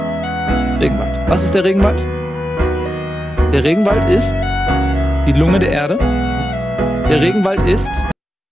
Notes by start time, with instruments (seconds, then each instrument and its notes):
Already playing: upright piano E2 C#3 E3 G#3 B3 E4, upright bass E2, violin E5
0.23 violin F#5
0.47 upright piano B1 B2 C#3 G#3 B3, upright bass B1
0.51 upright piano E4
0.68 violin F#5
0.76 violin E5
1.27 upright piano E2 C#3 E3 G#3 B3 E4, upright bass E2, violin C#5
1.79 upright piano D#2 D#3 F#3 B3 F#4, upright bass D#2, violin B4
2.33 violin B4
2.57 upright piano D#2 D#3 F#3 B3, upright bass D#2
2.61 upright piano F#4
2.85 violin D#5
3.37 upright piano D#2 D#3 F#3 B3 F#4, upright bass D#2
3.65 violin E5
3.87 upright bass F#1, upright piano F#2 E3 F#3 A#3 C#4
3.91 upright piano F#4
4.42 violin F#5
4.66 upright piano C#2 C#3 E3 A#3 C#4, upright bass C#2
4.71 upright piano F#4
4.95 violin E5
5.47 upright bass F#1, upright piano F#2 E3 F#3 A#3 C#4 F#4, violin C#5
5.98 upright piano B1 B2 E3 G#3 B3 G#4, upright bass B1, violin F#5
6.53 violin E5
6.78 upright piano B1 B2 E3 G#3 B3 G#4, upright bass B1
7.04 upright piano B1 B2 D#3 B3 C#4 F#4, upright bass B1, violin F#5
7.57 upright piano F#1 F#2 D#3 B3 C#4 F#4, upright bass F#1
7.85 violin G#5
7.90 upright piano C#2, upright bass C#2
7.97 upright piano D2, upright bass D2
8.03 upright bass D#2, upright piano D#2
8.08 upright piano E3